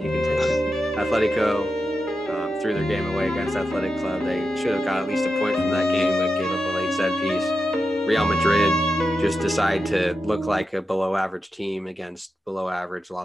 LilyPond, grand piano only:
\new Staff \with { instrumentName = "Grand piano" } { \time 6/8 \key aes \lydian \tempo 4. = 45 ees,8 d'8 ees'8 d'8 ees'8 d'8 | ees,8 c'8 d'8 c'8 d'8 c'8 | \key fis \major fis,8 cis'8 dis'8 cis'8 dis'8 cis'8 | e,8 dis'8 e'8 dis'8 e'8 dis'8 | }